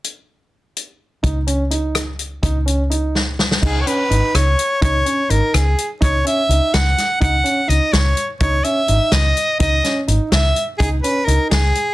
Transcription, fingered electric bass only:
X:1
M:5/8
L:1/16
Q:1/4=126
K:C#dor
V:1 name="Fingered electric bass" clef=bass
z8 z2 | C,,8- C,,2 | C,,8- C,,2 | C,,2 z2 G,,, z C,,2 z2 |
C,,2 z2 G,,, z C,,2 z2 | C,,2 z2 C,, z C,,2 z2 | C,,2 z2 C,, z C,,2 z2 | C,,2 z2 G,,, z C,,2 z2 |
C,,2 z2 G,,, z C,,2 z2 | C,,2 z2 C,, z C,,2 z2 |]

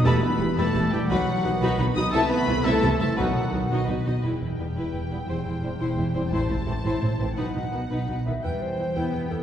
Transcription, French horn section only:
X:1
M:6/8
L:1/8
Q:3/8=115
K:Em
V:1 name="French horn section"
A, B,2 A,2 G, | F,4 z ^D | A, B,2 A,2 A, | F,3 z3 |
z6 | z6 | z6 | z6 |
z6 |]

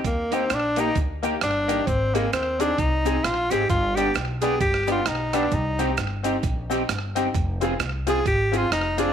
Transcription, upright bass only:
X:1
M:4/4
L:1/8
Q:"Swing" 1/4=132
K:Cm
V:1 name="Upright bass" clef=bass
E,,2 B,,,2 D,,2 G,,,2 | A,,,2 E,,2 C,,2 B,,, A,,, | G,,,2 =B,,,2 G,,,2 B,,,2 | C,,2 G,,,2 B,,,2 G,,,2 |
F,,,2 C,,2 A,,,2 F,,,2 |]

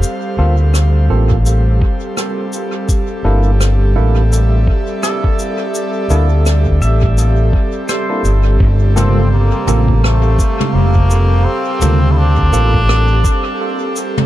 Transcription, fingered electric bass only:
X:1
M:4/4
L:1/8
Q:"Swing 16ths" 1/4=84
K:Gdor
V:1 name="Fingered electric bass" clef=bass
z D,,2 A,,,2 z3 | z G,,,2 A,,,2 z3 | z D,,2 A,,,2 z2 G,,, | G,,,2 z A,,,2 z F,,,2 |
z D,,2 A,,,2 z3 |]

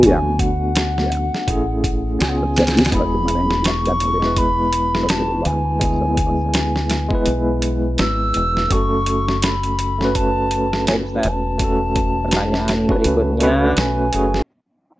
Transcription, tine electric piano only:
X:1
M:4/4
L:1/16
Q:"Swing 16ths" 1/4=83
K:Emix
V:1 name="Tine electric piano"
[A,B,DF]8 [A,CEG]4 [B,C^EG]4 | [G,B,EG]6- [G,B,EG] [G,B,EB]8- [G,B,EB] | [G,B,EG]6- [G,B,EG] [G,B,EB]8- [G,B,EB] | [A,CFA]6- [A,CFA] [A,CFB]8- [A,CFB] |
[A,CFA]6- [A,CFA] [A,CFB]3 [A,CFB]4 [A,CFG]2 |]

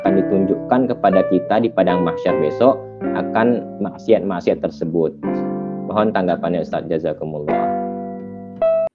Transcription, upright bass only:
X:1
M:4/4
L:1/8
Q:"Swing" 1/4=54
K:C
V:1 name="Upright bass" clef=bass
C,,2 B,,,2 A,,,3 _E,, | D,,2- (3D,, E,, D,, G,,,2- (3G,,, _A,,, B,,, |]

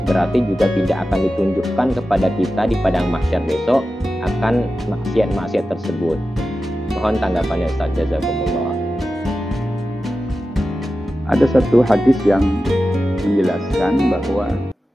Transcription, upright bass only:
X:1
M:4/4
L:1/8
Q:1/4=114
K:Ebm
V:1 name="Upright bass" clef=bass
=A,,,2 A,,,2 =E,,3 A,,, | A,,,2 A,,,2 E,,3 F,, | B,,,2 B,,,2 ^F,,3 B,,, | E,,2 D,,2 =C,,3 =D,, |
F,,2 F,,2 B,,,3 =D,, | E,,2 E,,2 B,,,3 E,, | G,,2 G,,2 D,,3 G,, |]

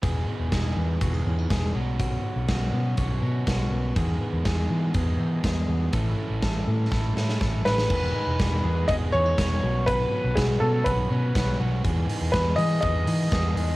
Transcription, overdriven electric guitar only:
X:1
M:4/4
L:1/8
Q:1/4=122
K:E
V:1 name="Overdriven electric guitar"
[E,,B,,E,B,DG]2 [E,B,DG]2 [E,,B,,E,B,DG]3 [B,,F,B,CF]- | [B,,F,B,CF]2 [F,B,CF]2 [B,,F,B,CF] [B,CF]3 | [E,,B,,D,G,B,G]2 [D,G,B,G]2 [E,,B,,D,G,B,G]4 | [A,,E,A,CE]4 [A,,E,A,CE] [A,CE]3 |
[E,,B,,D,G,B,G] [D,G,B,G] [E,,B,,D,G,B,G] [D,G,B,G] [D,G,B,G] [D,G,B,G] [E,,B,,D,G,B,G] [B,CF] | [B,,F,B,CF] [B,CF] [B,,F,B,CF] [B,CF] [F,B,CF] [B,CF] [B,,F,B,CF] [B,CF] | [E,,B,,D,G,B,G] [D,G,B,G] [E,,B,,D,G,B,G] [D,G,B,G] [D,G,B,G] [D,G,B,G] [E,,B,,D,G,B,G] [D,G,B,G] |]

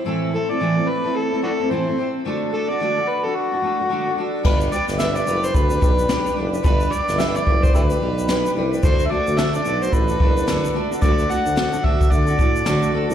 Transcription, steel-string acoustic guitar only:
X:1
M:4/4
L:1/16
Q:"Swing 16ths" 1/4=110
K:G
V:1 name="Steel-string acoustic guitar"
[A,,E,A,CEA]2 [A,CEA] [A,CEA] [A,,E,A,CEA] [A,CEA]2 [A,CEA]2 [A,CEA] [A,CEA] [A,CEA] [A,,E,A,CEA] [A,CEA] [A,CEA]2 | [D,A,DFA]2 [A,DFA] [DFA] [D,A,DFA] [DFA]2 [DFA]2 [DFA] [A,DFA] [DFA] [D,A,DFA] [DFA] [A,DFA]2 | [G,DGB]2 [G,DGB]2 [G,DGB] [DGB] [G,DGB]3 [DGB] [G,DGB]2 [G,DGB]2 [G,DGB] [DGB] | [G,DGB]2 [G,DGB]2 [G,DGB] [DGB] [G,DGB]3 [DGB] [G,DGB]2 [G,DGB]2 [G,DGB] [DGB] |
[D,A,DFA]2 [A,DFA]2 [D,A,DFA] [DFA] [A,DFA]3 [DFA] [A,DFA]2 [D,A,DFA]2 [A,DFA] [DFA] | [D,A,DFA]2 [A,DFA]2 [D,A,DFA] [DFA] [A,DFA]3 [DFA] [A,DFA]2 [D,A,DFA]2 [A,DFA] [DFA] |]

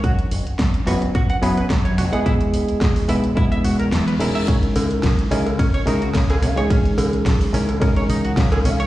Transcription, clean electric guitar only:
X:1
M:4/4
L:1/16
Q:"Swing 16ths" 1/4=108
K:C#dor
V:1 name="Clean electric guitar"
F z4 z F z F f G B F, c F f | E z4 z E z E e F A E, B E e | C z4 z C z C c D F C, G C c | C z4 z C z C c D F C, G C c |]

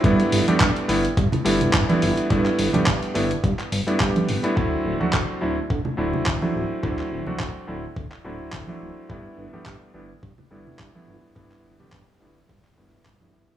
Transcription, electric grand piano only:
X:1
M:4/4
L:1/16
Q:"Swing 16ths" 1/4=106
K:G
V:1 name="Electric grand piano"
[G,A,B,DE]3 [G,A,B,DG]3 [G,A,B,DE] z3 [G,A,B,DE]3 [G,A,B,DE]3 | [G,A,B,DE]3 [G,A,B,DG]3 [G,A,B,DE] z4 [G,A,B,DE] [G,A,B,DG]3 [G,A,B,DE] | [F,A,CDE]3 [F,A,CDF]3 [F,A,CDE] z3 [F,A,CDE]3 [F,A,CDE]3 | [F,A,CDE]3 [F,A,CDF]3 [F,A,CDE] z3 [F,A,CDE]3 [F,A,CDE]3 |
[G,A,B,DE]3 [G,A,B,DG]3 [G,A,B,DE] z3 [G,A,B,DE]3 [G,A,B,DE]3 | [G,A,B,DE]3 [G,A,B,DG]3 [G,A,B,DE] z3 [G,A,B,DE]3 [G,A,B,DE]3 |]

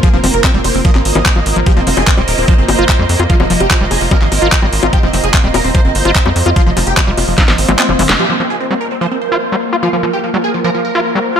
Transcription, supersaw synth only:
X:1
M:4/4
L:1/16
Q:1/4=147
K:Fm
V:1 name="Supersaw synth"
A C C B C C c C e C e4- e z | G C C A C C B C c C c4- c z | F F, F, G F, F, A F, B F, B4- B z | G C C A C C B C c C c4- c z |
F F, F, G F, F, F F, E F, C4- C z | G C C A C C B C c C c4- c z | F F, F, G F, F, A F, B F, B4- B z |]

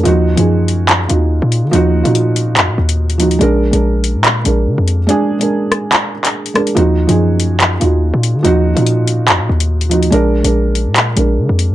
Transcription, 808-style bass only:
X:1
M:4/4
L:1/16
Q:1/4=143
K:Ebm
V:1 name="808-style bass" clef=bass
E,,3 G,,6- G,, E,,3 B,,2 E, | E,,3 B,,4- B,, F,, B,, E,,6 | B,,,3 B,,,4 B,,3 B,,,2 =D, F,,3 | z16 |
E,,3 G,,6- G,, E,,3 B,,2 E, | E,,3 B,,4- B,, F,, B,, E,,6 | B,,,3 B,,,4 B,,3 B,,,2 =D, F,,2 B,, |]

